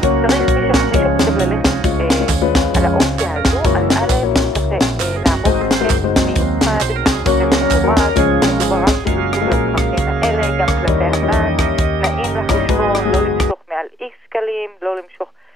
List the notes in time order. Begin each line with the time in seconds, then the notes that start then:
Already playing: F#4
0.02 C#2 C#3 F#3 A#3 C#4 F#4 C#5, kick, closed hi-hat
0.29 snare, closed hi-hat
0.39 A#3 C#4 F#4 C#5
0.48 A#1, kick, closed hi-hat
0.62 A#3 C#4 F#4 C#5
0.73 F#4, kick, snare, closed hi-hat
0.91 C#2 C#3 F3 G#3 C#4 D#4 F4 C#5, kick, closed hi-hat
0.99 F4
1.19 D#2 D#4, snare, closed hi-hat
1.39 B1, closed hi-hat
1.64 C2 F3 G#3 C#4, kick, snare, closed hi-hat
1.84 C#2 G#3 C#4 F4 C#5, kick, closed hi-hat, tambourine
2.10 snare, closed hi-hat, tambourine
2.19 G#3 C#4 F4 C#5
2.29 D#2, kick, clap, closed hi-hat, tambourine
2.41 G#3 C#4 F4 B4
2.55 kick, snare, closed hi-hat, tambourine
2.73 F2 C#3 F3 G#3 C#4, kick, closed hi-hat, tambourine
3.00 C#2, snare, closed hi-hat, tambourine
3.19 E1 C#5, clap, closed hi-hat, tambourine
3.36 A#4
3.45 F1, kick, snare, closed hi-hat, tambourine
3.51 G#4
3.64 F#1 E3 F#3 G#3 A#3 E4 F#4 C#5, kick, closed hi-hat, tambourine
3.82 E4
3.90 snare, closed hi-hat, tambourine
3.97 A#3 E4 F#4 C#5
4.09 A#1, kick, clap, closed hi-hat, tambourine
4.23 A#3 E4 F#4 C#5
4.36 kick, snare, closed hi-hat, tambourine
4.55 C#2, kick, closed hi-hat, tambourine
4.80 A#1, snare, closed hi-hat, tambourine
5.00 F#1 A#4, clap, closed hi-hat, tambourine
5.16 G#4
5.26 G1, kick, snare, closed hi-hat, tambourine
5.32 F#4
5.45 G#1 G#2 F#3 G#3 C4 D#4 F#4 C5, kick, closed hi-hat, tambourine
5.61 C4
5.71 snare, closed hi-hat, tambourine
5.76 C5
5.81 G#3 D#4 F#4 A#4
5.90 F#1, kick, clap, closed hi-hat, tambourine
6.04 G#3 D#4 F#4 C5
6.16 F#3 A#3 C4, kick, snare, closed hi-hat, tambourine
6.35 D#2, kick, closed hi-hat, tambourine
6.61 C#2, snare, closed hi-hat, tambourine
6.81 B1 C5, clap, closed hi-hat, tambourine
6.96 A#4
7.06 C2, kick, snare, closed hi-hat, tambourine
7.12 G#4
7.25 C#2 C#3 F#3 A#3 C#4 F#4 C#5, kick, closed hi-hat, tambourine
7.42 G#4
7.52 snare, closed hi-hat, tambourine
7.57 A#4
7.61 A#3 C#4 F#4 C#5
7.70 D#2, kick, clap, closed hi-hat, tambourine
7.83 A#3 C#4 F#4 A#4
7.97 A#4, kick, snare, closed hi-hat, tambourine
8.15 C#2 C#3 F3 G#3 C#4 F4 G#4 C#5, kick, closed hi-hat, tambourine
8.42 B1, snare, closed hi-hat, tambourine
8.47 A#4
8.61 G#1 G#4, clap, closed hi-hat, tambourine
8.87 kick, snare, closed hi-hat, tambourine
9.06 F#1 F#3 G#3 A#3 C#4 F4 F#4 G#4 A#4 F5, kick, closed hi-hat
9.33 cross-stick, closed hi-hat
9.41 G#3 F4 F#4 A4
9.47 A#4
9.52 A#1, kick, closed hi-hat
9.78 kick, cross-stick, closed hi-hat
9.97 C#2, kick, closed hi-hat
10.22 D#2 D#5, cross-stick, closed hi-hat
10.42 C#2 C#5, closed hi-hat
10.67 D2 A#4, kick, cross-stick, closed hi-hat
10.87 D#2 D#3 G3 A#3 C#4 D#4 E4 G4 C#5 D#5, kick, closed hi-hat
11.13 cross-stick, closed hi-hat
11.22 G3 D#4 E4 C#5
11.32 E2, kick, closed hi-hat
11.59 E5, kick, cross-stick, closed hi-hat
11.78 D#2 D#5, kick, closed hi-hat
12.04 G5, cross-stick, closed hi-hat
12.23 F#1 A#5, closed hi-hat
12.49 G1 G3 D#4 E4 C#5 A#5, kick, cross-stick, closed hi-hat
12.67 G#1 G#2 F#3 G#3 B3 D#4 F#4 G#4 B4, kick, closed hi-hat
12.95 cross-stick, closed hi-hat
13.05 G#3 D#4 F#4 G#4
13.14 F#1, kick, closed hi-hat
13.40 kick, cross-stick, closed hi-hat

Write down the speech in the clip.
צריך, מי, ש, מי שחושב ללכת אה, על האופציה הזו, אז א', הוא צריך אה, לערוך הסכם מיוחד ומפורש, שמדובר רק בשותפות לצרכים האלה, גם כלפי הבנק, תנאים לחשבון, לא למשוך מעל איקס שקלים, לא למשוך